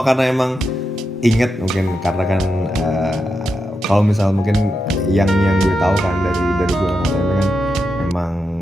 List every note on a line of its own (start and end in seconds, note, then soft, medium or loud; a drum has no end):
0.57 2.70 D#3 medium
0.57 2.71 A#3 soft
0.57 closed hi-hat medium
0.61 2.72 C#4 soft
0.61 2.73 F4 medium
0.61 kick medium
0.66 2.74 G4 medium
0.66 1.70 C5 medium
0.98 closed hi-hat soft
1.31 kick medium
1.31 closed hi-hat medium
1.68 cross-stick medium
1.68 closed hi-hat medium
1.88 2.04 G5 soft
1.88 2.04 A#5 soft
2.05 2.22 D#5 soft
2.05 2.22 G5 medium
2.05 closed hi-hat soft
2.23 2.40 C5 soft
2.23 2.40 D#5 medium
2.40 2.57 C#5 soft
2.40 2.58 F5 soft
2.40 kick medium
2.40 closed hi-hat medium
2.59 2.93 A#4 soft
2.59 2.81 C#5 soft
2.71 4.84 B2 medium
2.71 4.85 A#3 medium
2.75 4.87 D#4 medium
2.75 kick medium
2.75 closed hi-hat medium
2.79 4.88 G#4 medium
2.79 4.19 C#5 medium
3.13 closed hi-hat soft
3.46 kick medium
3.46 closed hi-hat medium
3.82 cross-stick medium
3.82 closed hi-hat medium
4.19 closed hi-hat soft
4.38 4.55 F5 soft
4.38 4.54 G#5 soft
4.55 4.72 C#5 soft
4.55 4.72 F5 medium
4.55 kick medium
4.55 closed hi-hat soft
4.73 5.07 B4 soft
4.73 5.07 D#5 soft
4.86 6.98 D#3 medium
4.86 7.00 A#3 medium
4.90 5.58 D#2 medium
4.90 7.01 C#4 medium
4.90 7.02 F4 medium
4.90 kick medium
4.90 closed hi-hat medium
4.95 7.03 G4 medium
4.95 7.04 C5 medium
5.27 6.03 A#4 medium
5.27 closed hi-hat soft
5.61 5.95 D#2 medium
5.61 kick medium
5.61 closed hi-hat medium
5.97 6.66 C#2 medium
5.97 cross-stick medium
5.97 closed hi-hat medium
6.01 6.71 F4 medium
6.34 closed hi-hat soft
6.69 7.02 C2 medium
6.69 7.09 D#4 medium
6.69 kick medium
6.69 closed hi-hat medium
7.01 8.12 C#3 medium
7.01 8.12 B3 soft
7.05 7.73 B1 medium
7.05 8.12 C#4 medium
7.05 8.12 D#4 soft
7.05 kick medium
7.05 closed hi-hat medium
7.10 8.12 G#4 medium
7.10 8.12 A#4 medium
7.42 closed hi-hat soft
7.75 8.12 A#1 medium
7.75 kick medium
7.75 closed hi-hat medium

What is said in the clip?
karena emang inget mungkin karena kan eh, kalau misal mungkin yang yang gue tahu kan dari dari gue kan ATM kan emang